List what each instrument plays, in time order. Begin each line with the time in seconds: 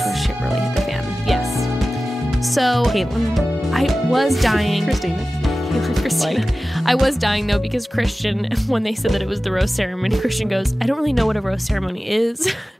Already playing: grand piano B2 B3 D4 A4, string section G#4 G#5
0.00 felt piano F#5
0.13 fingered electric bass D2, closed hi-hat
0.24 kick, clap, closed hi-hat
0.40 fingered electric bass B1
0.50 fingered electric bass B2, felt piano E5, open hi-hat
0.65 closed hi-hat
0.76 felt piano D5, kick, snare, clap, closed hi-hat
0.92 fingered electric bass B1
1.03 fingered electric bass G#1, open hi-hat
1.17 fingered electric bass A1, closed hi-hat
1.28 fingered electric bass B1, grand piano B2 B3 D4 E4, felt piano F#5, kick, closed hi-hat
1.55 fingered electric bass B1, grand piano B2 B3 D4 A4, open hi-hat
1.70 closed hi-hat
1.81 muted fingered electric bass stroke, kick, snare, clap, closed hi-hat
1.96 fingered electric bass B2
2.06 open hi-hat
2.21 fingered electric bass D2, closed hi-hat
2.33 fingered electric bass B2, kick, clap, closed hi-hat
2.59 open hi-hat
2.73 fingered electric bass B2, closed hi-hat
2.84 string section G#3 G#4, felt piano E5, kick, snare, clap, closed hi-hat
2.93 string section A3 A4
3.00 fingered electric bass B1, string section B3 B4
3.10 fingered electric bass C#2, string section C#4 C#5, open hi-hat
3.19 string section D4 D5
3.25 fingered electric bass D2, string section E4 E5, closed hi-hat
3.36 fingered electric bass E2, grand piano E3 D4 F#4 A4, string section F#4 F#5, felt piano D5, kick, closed hi-hat
3.62 fingered electric bass E2, grand piano E3 D4 F#4 A4, open hi-hat
3.77 closed hi-hat
3.88 felt piano E5, kick, snare, clap, closed hi-hat
4.03 fingered electric bass E3
4.13 felt piano A4, open hi-hat
4.29 fingered electric bass F#2, closed hi-hat
4.40 kick, clap, closed hi-hat
4.55 fingered electric bass E2
4.67 fingered electric bass E3, open hi-hat
4.80 closed hi-hat
4.92 kick, snare, clap, closed hi-hat
5.07 fingered electric bass E2
5.18 fingered electric bass C#2, open hi-hat
5.33 fingered electric bass D2, closed hi-hat
5.43 fingered electric bass E2, grand piano E3 D4 F#4 A4, kick, closed hi-hat
5.70 fingered electric bass E2, grand piano E3 D4 F#4 A4, open hi-hat
5.85 closed hi-hat
5.97 kick, snare, clap, closed hi-hat
6.11 fingered electric bass E3
6.21 open hi-hat
6.36 fingered electric bass A2, closed hi-hat
6.48 kick, clap, closed hi-hat
6.63 fingered electric bass E2
6.74 fingered electric bass E3, open hi-hat
6.88 closed hi-hat
7.00 kick, snare, clap, closed hi-hat
7.16 fingered electric bass E2
7.26 fingered electric bass F#1, open hi-hat
7.41 fingered electric bass G#1, closed hi-hat
7.52 fingered electric bass A1, felt piano C#5, kick, closed hi-hat
7.94 fingered electric bass A2
8.04 kick, snare, closed hi-hat
8.20 fingered electric bass A1
8.31 fingered electric bass A2
8.57 fingered electric bass A2, kick, closed hi-hat
8.98 fingered electric bass A1
9.06 fingered electric bass C#2, felt piano B4, kick, snare, closed hi-hat
9.35 fingered electric bass A1
9.61 fingered electric bass B1, kick, closed hi-hat
10.02 fingered electric bass B2
10.11 felt piano A4, kick, snare, closed hi-hat
10.28 fingered electric bass B1
10.40 fingered electric bass B2
10.65 fingered electric bass B2, kick, closed hi-hat
11.06 fingered electric bass B1
11.17 fingered electric bass D2, kick, snare, closed hi-hat
11.44 fingered electric bass B1
11.69 fingered electric bass C#2, kick, closed hi-hat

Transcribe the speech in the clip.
is where shit really hit the fan. Yes. So Caitlin, I was dying. Kristina. Caitlin, Kristina. Like- I was dying though because Kristian, when they said that it was the rose ceremony, Kristian goes, "I don't really know what a rose ceremony is.